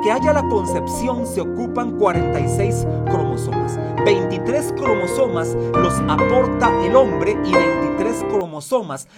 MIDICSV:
0, 0, Header, 1, 3, 480
1, 0, Start_track
1, 0, Tempo, 993377
1, 1043, Time_signature, 4, 2, 24, 8
1, 1043, Tempo, 937500
1, 1523, Tempo, 890208
1, 3923, Tempo, 855920
1, 4407, End_track
2, 0, Start_track
2, 0, Title_t, "Flute"
2, 0, Program_c, 0, 73
2, 0, Note_on_c, 0, 82, 55
2, 547, Note_off_c, 0, 82, 0
2, 4407, End_track
3, 0, Start_track
3, 0, Title_t, "Grand piano"
3, 0, Program_c, 1, 0
3, 0, Control_c, 1, 64, 127
3, 0, Note_on_c, 1, 34, 39
3, 0, Note_on_c, 1, 62, 32
3, 0, Note_on_c, 1, 65, 30
3, 0, Note_on_c, 1, 72, 33
3, 0, Note_on_c, 1, 74, 28
3, 65, Note_off_c, 1, 34, 0
3, 88, Note_on_c, 1, 41, 32
3, 160, Note_off_c, 1, 65, 0
3, 206, Note_on_c, 1, 65, 32
3, 281, Note_off_c, 1, 41, 0
3, 328, Note_off_c, 1, 72, 0
3, 328, Note_on_c, 1, 72, 31
3, 399, Note_off_c, 1, 65, 0
3, 453, Note_off_c, 1, 74, 0
3, 453, Note_on_c, 1, 74, 26
3, 519, Note_off_c, 1, 72, 0
3, 568, Note_on_c, 1, 72, 32
3, 569, Note_off_c, 1, 74, 0
3, 694, Note_on_c, 1, 65, 32
3, 760, Note_off_c, 1, 72, 0
3, 815, Note_off_c, 1, 62, 0
3, 815, Note_on_c, 1, 62, 29
3, 884, Note_off_c, 1, 65, 0
3, 930, Note_on_c, 1, 65, 29
3, 1001, Note_off_c, 1, 62, 0
3, 1031, Note_off_c, 1, 65, 0
3, 1031, Note_on_c, 1, 77, 64
3, 1035, Note_on_c, 1, 27, 46
3, 1038, Note_on_c, 1, 65, 46
3, 1043, Note_on_c, 1, 39, 47
3, 1053, Control_c, 1, 64, 0
3, 1127, Control_c, 1, 64, 127
3, 1162, Note_on_c, 1, 46, 35
3, 1281, Note_on_c, 1, 58, 38
3, 1356, Note_off_c, 1, 46, 0
3, 1402, Note_on_c, 1, 63, 39
3, 1474, Note_off_c, 1, 58, 0
3, 1500, Note_off_c, 1, 65, 0
3, 1508, Note_on_c, 1, 79, 63
3, 1513, Note_on_c, 1, 67, 51
3, 1517, Note_off_c, 1, 77, 0
3, 1518, Note_on_c, 1, 65, 42
3, 1596, Note_off_c, 1, 63, 0
3, 1636, Note_off_c, 1, 67, 0
3, 1644, Note_on_c, 1, 67, 43
3, 1718, Note_off_c, 1, 65, 0
3, 1754, Note_on_c, 1, 80, 64
3, 1759, Note_on_c, 1, 68, 50
3, 1762, Note_off_c, 1, 79, 0
3, 1762, Note_on_c, 1, 65, 40
3, 1842, Note_off_c, 1, 67, 0
3, 1888, Note_on_c, 1, 63, 37
3, 1962, Note_off_c, 1, 65, 0
3, 1991, Note_off_c, 1, 68, 0
3, 1997, Note_on_c, 1, 82, 71
3, 2003, Note_on_c, 1, 70, 53
3, 2006, Note_off_c, 1, 80, 0
3, 2007, Note_on_c, 1, 65, 44
3, 2084, Note_off_c, 1, 63, 0
3, 2132, Note_on_c, 1, 63, 40
3, 2202, Note_off_c, 1, 65, 0
3, 2249, Note_on_c, 1, 65, 41
3, 2323, Note_off_c, 1, 63, 0
3, 2361, Note_on_c, 1, 67, 43
3, 2440, Note_off_c, 1, 65, 0
3, 2462, Note_off_c, 1, 70, 0
3, 2471, Note_on_c, 1, 84, 74
3, 2478, Note_on_c, 1, 72, 56
3, 2481, Note_off_c, 1, 82, 0
3, 2482, Note_on_c, 1, 65, 43
3, 2555, Note_off_c, 1, 67, 0
3, 2601, Note_on_c, 1, 58, 41
3, 2675, Note_off_c, 1, 65, 0
3, 2724, Note_on_c, 1, 46, 40
3, 2795, Note_off_c, 1, 58, 0
3, 2841, Note_on_c, 1, 58, 43
3, 2914, Note_off_c, 1, 46, 0
3, 2936, Note_off_c, 1, 27, 0
3, 2936, Note_off_c, 1, 72, 0
3, 2941, Note_off_c, 1, 39, 0
3, 2949, Note_on_c, 1, 86, 91
3, 2954, Note_off_c, 1, 84, 0
3, 2954, Note_on_c, 1, 74, 65
3, 2961, Note_off_c, 1, 58, 0
3, 2961, Note_on_c, 1, 36, 60
3, 2972, Control_c, 1, 64, 0
3, 3051, Control_c, 1, 64, 127
3, 3077, Note_on_c, 1, 43, 45
3, 3178, Note_off_c, 1, 74, 0
3, 3188, Note_on_c, 1, 84, 84
3, 3192, Note_off_c, 1, 86, 0
3, 3195, Note_on_c, 1, 72, 65
3, 3200, Note_on_c, 1, 58, 47
3, 3270, Note_off_c, 1, 43, 0
3, 3323, Note_on_c, 1, 62, 47
3, 3393, Note_off_c, 1, 58, 0
3, 3422, Note_off_c, 1, 72, 0
3, 3433, Note_on_c, 1, 82, 91
3, 3436, Note_off_c, 1, 84, 0
3, 3438, Note_on_c, 1, 70, 65
3, 3444, Note_on_c, 1, 64, 54
3, 3517, Note_off_c, 1, 62, 0
3, 3571, Note_on_c, 1, 67, 53
3, 3638, Note_off_c, 1, 64, 0
3, 3691, Note_on_c, 1, 64, 56
3, 3761, Note_off_c, 1, 67, 0
3, 3813, Note_on_c, 1, 62, 54
3, 3879, Note_off_c, 1, 64, 0
3, 3899, Note_off_c, 1, 70, 0
3, 3915, Note_on_c, 1, 84, 102
3, 3918, Note_off_c, 1, 82, 0
3, 3921, Note_on_c, 1, 72, 76
3, 3926, Note_on_c, 1, 64, 63
3, 3999, Note_off_c, 1, 62, 0
3, 4045, Note_on_c, 1, 62, 53
3, 4117, Note_off_c, 1, 64, 0
3, 4164, Note_on_c, 1, 64, 57
3, 4236, Note_off_c, 1, 62, 0
3, 4293, Note_on_c, 1, 67, 57
3, 4355, Note_off_c, 1, 64, 0
3, 4407, Note_off_c, 1, 36, 0
3, 4407, Note_off_c, 1, 67, 0
3, 4407, Note_off_c, 1, 72, 0
3, 4407, Note_off_c, 1, 84, 0
3, 4407, End_track
0, 0, End_of_file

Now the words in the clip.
que haya la concepción se ocupan 46 cromosomas. 23 cromosomas los aporta el hombre y 23 cromosomas